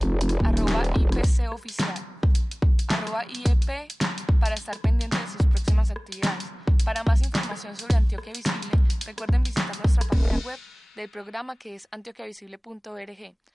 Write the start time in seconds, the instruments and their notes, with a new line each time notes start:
Already playing: wobble bass F1
0.01 closed hi-hat
0.21 closed hi-hat
0.29 cross-stick, closed hi-hat
0.40 wobble bass D#1, kick
0.57 closed hi-hat
0.68 snare, closed hi-hat
0.84 closed hi-hat
0.95 wobble bass F1, kick
1.12 cross-stick, closed hi-hat
1.23 kick, closed hi-hat
1.52 cross-stick
1.68 closed hi-hat
1.79 snare, closed hi-hat
1.96 closed hi-hat
2.23 kick
2.35 closed hi-hat
2.51 closed hi-hat
2.62 kick
2.79 closed hi-hat
2.90 snare, closed hi-hat
3.07 cross-stick, closed hi-hat
3.35 closed hi-hat
3.45 kick, closed hi-hat
3.62 closed hi-hat
3.90 closed hi-hat
4.01 snare, closed hi-hat
4.18 closed hi-hat
4.29 kick
4.46 closed hi-hat
4.57 closed hi-hat
4.73 cross-stick, closed hi-hat
4.84 kick
5.01 closed hi-hat
5.12 snare, closed hi-hat
5.40 kick
5.57 closed hi-hat
5.68 kick, closed hi-hat
5.96 cross-stick
6.12 closed hi-hat
6.23 snare, closed hi-hat
6.40 closed hi-hat
6.67 kick
6.80 closed hi-hat
6.96 closed hi-hat
7.07 kick
7.24 closed hi-hat
7.35 snare, closed hi-hat
7.43 closed hi-hat
7.51 cross-stick
7.79 closed hi-hat
7.90 kick, closed hi-hat
8.18 cross-stick
8.35 closed hi-hat
8.46 snare, closed hi-hat
8.62 closed hi-hat
8.73 kick
8.90 closed hi-hat
9.01 closed hi-hat
9.18 cross-stick, closed hi-hat
9.29 kick
9.45 closed hi-hat
9.57 snare, closed hi-hat
9.73 closed hi-hat
9.84 kick
10.01 cross-stick, closed hi-hat
10.12 wobble bass D#1, kick, crash